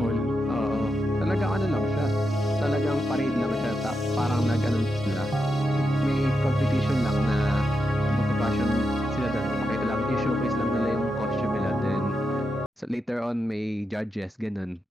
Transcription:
Already playing: synth drone C#2 G#2, ambient pad C#4 G#4 D#5 E5, synth texture C#4 C#5
5.32 bronze metallophone C#3
5.96 ambient pad C#3
6.79 ambient pad B3
7.90 ambient pad C#5
8.81 ambient pad F#4

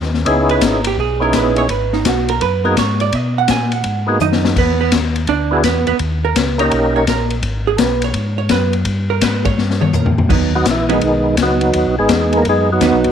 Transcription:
Already playing: tonewheel organ D#2
0.02 snare
0.14 snare
0.25 tonewheel organ C#2 B3 C#4 D#4 E4 G#4, kick, ride
0.49 hollow-body jazz guitar B4, ride
0.61 tonewheel organ G#1, hollow-body jazz guitar A#4, kick, snare, hi-hat pedal, ride
0.84 hollow-body jazz guitar G4, ride
0.97 tonewheel organ B1, hollow-body jazz guitar G#4, kick
1.20 tonewheel organ B3 C#4 D#4 E4 G#4, hollow-body jazz guitar A#4
1.33 tonewheel organ A#1, hollow-body jazz guitar B4, kick, snare, hi-hat pedal, ride
1.56 hollow-body jazz guitar C#5, ride
1.69 tonewheel organ G#1, hollow-body jazz guitar B4, kick, ride
1.93 hollow-body jazz guitar D#4, snare
2.05 tonewheel organ B1, hollow-body jazz guitar F#4, kick, snare, hi-hat pedal, ride
2.29 hollow-body jazz guitar A#4, ride
2.41 tonewheel organ F#2, hollow-body jazz guitar B4, kick, ride
2.64 tonewheel organ A#3 B3 D#4 F#4 G#4, hollow-body jazz guitar A#4
2.77 tonewheel organ G#2, hollow-body jazz guitar C#5, kick, snare, hi-hat pedal, ride
3.00 hollow-body jazz guitar D5, ride
3.13 tonewheel organ B2, hollow-body jazz guitar D#5, kick, ride
3.38 hollow-body jazz guitar F#5
3.48 tonewheel organ A#2, hollow-body jazz guitar G#5, kick, snare, hi-hat pedal, ride
3.72 hollow-body jazz guitar F#5, ride
3.84 tonewheel organ G#2, kick, ride
4.07 tonewheel organ A#3 B3 D#4 F#4 G#4
4.20 tonewheel organ F#2, hollow-body jazz guitar D#4 D#5, hi-hat pedal, high tom
4.33 snare
4.45 snare
4.56 tonewheel organ E2, hollow-body jazz guitar B3 B4, kick, crash
4.81 hollow-body jazz guitar B3 B4
4.91 tonewheel organ D#2, kick, snare, hi-hat pedal, ride
5.16 ride
5.27 tonewheel organ D2, hollow-body jazz guitar D4 D5, kick, ride
5.51 tonewheel organ B3 D4 E4 F#4 G#4
5.63 tonewheel organ E2, hollow-body jazz guitar B3 B4, kick, snare, hi-hat pedal, ride
5.87 tonewheel organ E2, hollow-body jazz guitar B3 B4, ride
5.99 tonewheel organ D#2, kick, ride
6.25 hollow-body jazz guitar A#4
6.35 tonewheel organ C#2, hollow-body jazz guitar B4, kick, snare, hi-hat pedal, ride
6.58 tonewheel organ A#3 C#4 D#4 G4 A#4, hollow-body jazz guitar C#5, ride
6.71 tonewheel organ B1, kick, ride
6.96 hollow-body jazz guitar C#5
7.07 tonewheel organ A#1, hollow-body jazz guitar A#4, kick, snare, hi-hat pedal, ride
7.30 ride
7.43 tonewheel organ G#1, kick, ride
7.67 hollow-body jazz guitar G#4
7.78 tonewheel organ B1, hollow-body jazz guitar B4, kick, snare, hi-hat pedal, ride
8.02 hollow-body jazz guitar C#5, ride
8.14 tonewheel organ G#2, kick, ride
8.38 hollow-body jazz guitar C#5
8.49 tonewheel organ F#2, hollow-body jazz guitar B4, kick, snare, hi-hat pedal, ride
8.73 ride
8.85 tonewheel organ G2, kick, ride
9.10 hollow-body jazz guitar A#4
9.21 tonewheel organ G#2, hollow-body jazz guitar B4, kick, snare, hi-hat pedal, ride
9.45 hollow-body jazz guitar C#5, kick, ride
9.58 tonewheel organ G2, snare
9.70 snare
9.81 hollow-body jazz guitar C#5, high tom
9.93 tonewheel organ A#2, hollow-body jazz guitar A#4, floor tom, hi-hat pedal
10.06 floor tom
10.18 floor tom
10.29 tonewheel organ D#2, hollow-body jazz guitar F#3 B3 D#4, kick, crash
10.55 tonewheel organ F#3 B3 D#4 F#4
10.66 tonewheel organ A#1, kick, snare, hi-hat pedal, ride
10.71 tonewheel organ E3 E4
10.89 tonewheel organ D#3 G#3 B3 D#4, hollow-body jazz guitar F#3 B3 D#4, ride
11.01 tonewheel organ B1, kick, ride
11.37 tonewheel organ C#2, kick, snare, hi-hat pedal, ride
11.42 tonewheel organ F#3 B3 D#4 F#4
11.61 ride
11.73 tonewheel organ D#2, kick, ride
11.86 tonewheel organ B1
11.99 tonewheel organ G#1 G#3 B3 D#4 G#4
12.09 tonewheel organ E2, kick, snare, hi-hat pedal, ride
12.33 ride
12.37 tonewheel organ A#3 A#4
12.45 tonewheel organ F#2, kick, ride
12.49 tonewheel organ G#3 B3 D#4 G#4
12.72 tonewheel organ F#3 B3 D#4 F#4
12.81 tonewheel organ D#2, hollow-body jazz guitar F#3 B3 D#4, kick, snare, hi-hat pedal, ride
12.93 tonewheel organ B1
13.04 tonewheel organ G#1, ride

